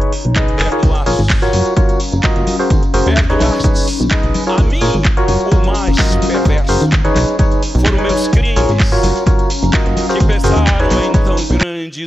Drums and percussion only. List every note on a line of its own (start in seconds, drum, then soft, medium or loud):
0.01 closed hi-hat soft
0.12 open hi-hat loud
0.25 closed hi-hat soft
0.36 kick loud
0.36 clap loud
0.36 closed hi-hat medium
0.48 closed hi-hat soft
0.59 clap medium
0.59 open hi-hat medium
0.72 closed hi-hat soft
0.83 kick loud
0.83 closed hi-hat medium
0.83 tambourine soft
0.95 closed hi-hat soft
0.95 tambourine soft
1.06 open hi-hat loud
1.06 tambourine medium
1.19 closed hi-hat soft
1.19 tambourine soft
1.29 kick loud
1.29 clap loud
1.29 closed hi-hat medium
1.29 tambourine medium
1.42 closed hi-hat soft
1.42 tambourine soft
1.53 open hi-hat medium
1.53 tambourine medium
1.53 high conga medium
1.65 closed hi-hat soft
1.65 tambourine soft
1.76 kick loud
1.76 closed hi-hat medium
1.76 tambourine soft
1.76 high conga medium
1.89 closed hi-hat soft
1.89 tambourine soft
2.00 open hi-hat loud
2.00 tambourine medium
2.12 closed hi-hat soft
2.12 tambourine soft
2.23 kick loud
2.23 clap loud
2.23 closed hi-hat medium
2.23 tambourine medium
2.23 high conga medium
2.36 closed hi-hat soft
2.36 tambourine soft
2.47 open hi-hat medium
2.47 tambourine medium
2.47 high conga medium
2.60 tambourine soft
2.70 kick loud
2.70 closed hi-hat medium
2.70 tambourine medium
2.83 closed hi-hat soft
2.83 tambourine soft
2.94 open hi-hat loud
2.94 tambourine medium
3.06 closed hi-hat soft
3.06 tambourine soft
3.17 kick loud
3.17 clap loud
3.17 closed hi-hat medium
3.17 tambourine soft
3.30 closed hi-hat soft
3.30 tambourine soft
3.40 clap soft
3.40 open hi-hat medium
3.40 tambourine loud
3.40 high conga medium
3.53 closed hi-hat soft
3.53 tambourine soft
3.64 kick loud
3.64 closed hi-hat medium
3.64 tambourine soft
3.64 high conga medium
3.76 closed hi-hat soft
3.76 tambourine soft
3.87 open hi-hat loud
3.87 tambourine loud
4.00 closed hi-hat soft
4.00 tambourine soft
4.11 kick loud
4.11 clap loud
4.11 closed hi-hat medium
4.11 tambourine medium
4.11 high conga medium
4.23 closed hi-hat soft
4.23 tambourine soft
4.34 open hi-hat loud
4.34 tambourine medium
4.34 high conga medium
4.47 tambourine soft
4.58 kick loud
4.58 closed hi-hat medium
4.58 tambourine medium
4.70 closed hi-hat soft
4.70 tambourine soft
4.81 open hi-hat loud
4.81 tambourine medium
4.93 closed hi-hat soft
4.93 tambourine soft
5.04 kick loud
5.04 clap loud
5.04 closed hi-hat medium
5.04 tambourine soft
5.17 closed hi-hat soft
5.17 tambourine soft
5.28 open hi-hat medium
5.28 tambourine medium
5.28 high conga medium
5.40 closed hi-hat soft
5.40 tambourine soft
5.51 kick loud
5.51 closed hi-hat medium
5.51 tambourine medium
5.51 high conga medium
5.64 closed hi-hat soft
5.64 tambourine soft
5.74 open hi-hat loud
5.74 tambourine medium
5.87 closed hi-hat soft
5.87 tambourine soft
5.98 kick loud
5.98 clap loud
5.98 closed hi-hat medium
5.98 tambourine medium
5.98 high conga medium
6.11 closed hi-hat soft
6.11 tambourine soft
6.22 open hi-hat loud
6.22 tambourine loud
6.22 high conga loud
6.35 tambourine soft
6.45 kick loud
6.45 closed hi-hat medium
6.45 tambourine medium
6.58 closed hi-hat soft
6.58 tambourine soft
6.68 open hi-hat loud
6.68 tambourine medium
6.80 closed hi-hat soft
6.80 tambourine soft
6.92 kick loud
6.92 clap loud
6.92 closed hi-hat medium
6.92 tambourine soft
7.04 closed hi-hat soft
7.04 tambourine soft
7.15 clap soft
7.15 open hi-hat medium
7.15 tambourine medium
7.15 high conga medium
7.28 closed hi-hat soft
7.28 tambourine soft
7.39 kick loud
7.39 closed hi-hat medium
7.39 tambourine medium
7.39 high conga medium
7.52 closed hi-hat soft
7.52 tambourine soft
7.62 open hi-hat loud
7.62 tambourine loud
7.75 closed hi-hat soft
7.75 tambourine soft
7.85 kick loud
7.85 clap loud
7.85 closed hi-hat medium
7.85 tambourine medium
7.85 high conga medium
7.98 closed hi-hat soft
7.98 tambourine soft
8.09 open hi-hat medium
8.09 tambourine loud
8.09 high conga medium
8.22 tambourine soft
8.33 kick loud
8.33 closed hi-hat medium
8.33 tambourine medium
8.33 shaker soft
8.45 closed hi-hat soft
8.45 tambourine soft
8.56 open hi-hat loud
8.56 tambourine medium
8.56 shaker medium
8.69 closed hi-hat soft
8.69 tambourine soft
8.69 shaker soft
8.80 kick loud
8.80 clap loud
8.80 closed hi-hat medium
8.80 tambourine soft
8.80 shaker soft
8.92 closed hi-hat soft
8.92 tambourine soft
9.03 open hi-hat medium
9.03 tambourine medium
9.03 high conga medium
9.03 shaker medium
9.16 closed hi-hat soft
9.16 tambourine soft
9.16 shaker soft
9.26 kick loud
9.26 closed hi-hat medium
9.26 tambourine soft
9.26 high conga medium
9.26 shaker soft
9.39 closed hi-hat soft
9.39 tambourine soft
9.50 open hi-hat loud
9.50 tambourine medium
9.50 shaker medium
9.63 closed hi-hat soft
9.63 tambourine soft
9.63 shaker soft
9.73 kick loud
9.73 clap loud
9.73 closed hi-hat medium
9.73 tambourine medium
9.73 high conga medium
9.73 shaker soft
9.86 closed hi-hat soft
9.86 tambourine soft
9.97 open hi-hat medium
9.97 tambourine medium
9.97 high conga medium
9.97 shaker medium
10.09 tambourine soft
10.09 shaker soft
10.20 kick loud
10.20 closed hi-hat medium
10.20 tambourine soft
10.20 shaker soft
10.33 closed hi-hat soft
10.33 tambourine soft
10.44 open hi-hat loud
10.44 tambourine medium
10.44 shaker medium
10.55 closed hi-hat soft
10.55 tambourine soft
10.55 shaker soft
10.67 kick loud
10.67 clap loud
10.67 closed hi-hat medium
10.67 tambourine soft
10.67 shaker soft
10.80 closed hi-hat soft
10.80 tambourine soft
10.90 clap soft
10.90 open hi-hat medium
10.90 tambourine medium
10.90 high conga medium
10.90 shaker medium
11.03 closed hi-hat soft
11.03 tambourine soft
11.03 shaker soft
11.14 kick loud
11.14 closed hi-hat medium
11.14 tambourine medium
11.14 high conga medium
11.14 shaker soft
11.27 closed hi-hat soft
11.27 tambourine soft
11.37 open hi-hat loud
11.37 tambourine medium
11.37 shaker medium
11.50 closed hi-hat soft
11.50 tambourine soft
11.50 shaker soft